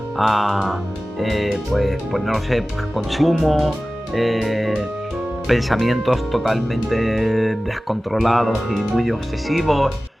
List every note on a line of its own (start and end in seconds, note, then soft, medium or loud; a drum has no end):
0.00 0.25 A#2 medium
0.00 0.28 C#3 medium
0.00 0.27 A#4 medium
0.27 0.60 G#2 medium
0.27 0.48 F4 medium
0.27 hi-hat pedal soft
0.27 ride medium
0.31 0.49 G#2 medium
0.49 0.62 G#2 medium
0.49 0.62 F4 medium
0.49 ride soft
0.61 0.95 F#2 medium
0.61 1.13 F#3 soft
0.61 1.13 C4 soft
0.61 1.13 F4 soft
0.61 0.86 F4 medium
0.61 1.13 A#4 soft
0.61 ride soft
0.65 0.87 G#2 medium
0.84 1.55 G#2 medium
0.84 1.55 D#4 medium
0.95 1.29 F2 medium
0.95 ride soft
1.16 1.62 F3 medium
1.16 1.61 A#3 medium
1.16 1.62 D#4 soft
1.16 1.62 G#4 medium
1.30 1.63 D#2 medium
1.30 hi-hat pedal soft
1.30 ride medium
1.52 1.64 C3 medium
1.52 1.65 G#4 medium
1.52 ride medium
1.64 1.98 C2 medium
1.64 2.00 C#3 medium
1.64 2.02 A#4 medium
1.64 hi-hat pedal medium
1.99 2.36 C3 medium
1.99 2.19 F3 soft
1.99 2.19 A#3 soft
1.99 2.19 D#4 soft
1.99 2.19 G#4 medium
1.99 2.36 G#4 medium
1.99 ride soft
2.34 2.67 F1 medium
2.34 2.55 G#2 medium
2.34 2.56 D#4 medium
2.34 hi-hat pedal soft
2.34 ride medium
2.55 2.67 F#2 medium
2.55 2.68 D#4 medium
2.69 2.89 G#1 medium
2.69 2.89 G#2 medium
2.69 2.90 D#4 medium
2.69 ride medium
2.91 3.60 F2 medium
2.91 3.63 C#4 medium
2.91 muted upright bass stroke soft
3.02 3.23 A#1 medium
3.02 3.22 E3 medium
3.02 3.22 A3 medium
3.02 3.22 D4 soft
3.02 3.22 G4 medium
3.02 ride soft
3.25 3.55 F3 medium
3.25 3.55 A#3 medium
3.25 3.55 D#4 medium
3.25 3.55 G#4 medium
3.38 3.71 C2 medium
3.38 hi-hat pedal medium
3.38 ride soft
3.59 3.73 F3 medium
3.59 3.71 F3 medium
3.59 3.71 A#3 soft
3.59 3.71 D#4 soft
3.59 3.71 F4 soft
3.59 3.76 C#5 medium
3.59 snare medium
3.59 ride soft
3.72 4.06 C#2 medium
3.72 4.07 G#3 medium
3.72 4.10 D#5 medium
3.72 hi-hat pedal medium
3.72 ride medium
4.06 4.40 F2 medium
4.06 4.58 D#3 soft
4.06 4.40 F3 medium
4.06 4.58 G#3 soft
4.06 4.59 C#4 soft
4.06 4.42 C#5 medium
4.06 4.58 F#5 soft
4.06 ride soft
4.40 4.74 A2 medium
4.40 4.51 C#3 medium
4.40 4.52 A#4 medium
4.40 hi-hat pedal medium
4.40 ride medium
4.63 4.74 F3 soft
4.63 4.78 F3 medium
4.63 4.74 A#3 soft
4.63 4.74 D#4 soft
4.63 4.74 G#4 medium
4.63 4.78 C#5 medium
4.76 5.09 G#2 medium
4.76 5.10 G#3 medium
4.76 5.10 D#5 loud
4.76 ride soft
5.10 5.43 F2 medium
5.10 5.62 C3 soft
5.10 5.61 F3 soft
5.10 5.46 F3 medium
5.10 5.62 F4 soft
5.10 5.62 A#4 soft
5.10 5.46 C#5 medium
5.10 ride soft
5.31 kick medium
5.44 5.77 C2 medium
5.44 5.66 C3 medium
5.44 5.66 G#4 medium
5.44 hi-hat pedal soft
5.44 ride medium
5.66 5.78 C#3 medium
5.66 5.78 F#3 soft
5.66 5.78 C4 soft
5.66 5.78 F4 soft
5.66 5.78 A#4 medium
5.66 5.79 A#4 medium
5.78 6.12 C#2 medium
5.78 6.14 D#3 medium
5.78 6.15 C5 loud
5.78 ride medium
6.13 6.46 A#1 medium
6.13 6.49 C#3 medium
6.13 6.65 D#3 soft
6.13 6.65 G#3 soft
6.13 6.65 C#4 soft
6.13 6.65 F#4 medium
6.13 6.49 A#4 medium
6.13 ride soft
6.46 6.80 C2 medium
6.46 6.82 C3 medium
6.46 6.82 G#4 medium
6.46 hi-hat pedal soft
6.46 ride medium
6.71 6.82 F3 soft
6.71 6.82 A#3 medium
6.71 6.82 D#4 soft
6.71 6.82 G#4 medium
6.82 7.16 C#2 medium
6.82 7.15 C3 medium
6.82 7.20 G#4 loud
6.82 ride medium
7.17 7.86 A#4 medium
7.17 kick medium
7.17 crash medium
8.19 8.53 G#2 medium
8.19 8.44 A#2 medium
8.19 8.42 F#4 medium
8.19 ride soft
8.40 8.89 B2 medium
8.40 8.85 G#3 medium
8.40 8.86 C#4 medium
8.40 8.86 F#4 medium
8.40 8.88 G#4 loud
8.40 8.86 A#4 medium
8.54 8.88 D#2 medium
8.54 hi-hat pedal medium
8.54 ride medium
8.76 ride soft
8.88 9.21 C#2 medium
8.88 9.00 A#2 medium
8.88 8.99 F#4 medium
8.88 ride medium
9.11 9.75 F#2 medium
9.11 9.75 D#4 medium
9.22 9.42 B1 medium
9.22 ride soft
9.44 9.89 G#3 medium
9.44 9.89 C#4 medium
9.44 9.89 F#4 medium
9.44 9.89 A#4 medium
9.58 9.91 F#1 medium
9.58 ride medium
9.91 10.07 A#1 medium
9.91 hi-hat pedal soft
9.91 ride medium
10.03 snare soft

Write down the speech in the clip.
A, eh, pues, pues no lo sé, pues consumo, eh, pensamientos totalmente descontrolados y muy obsesivos,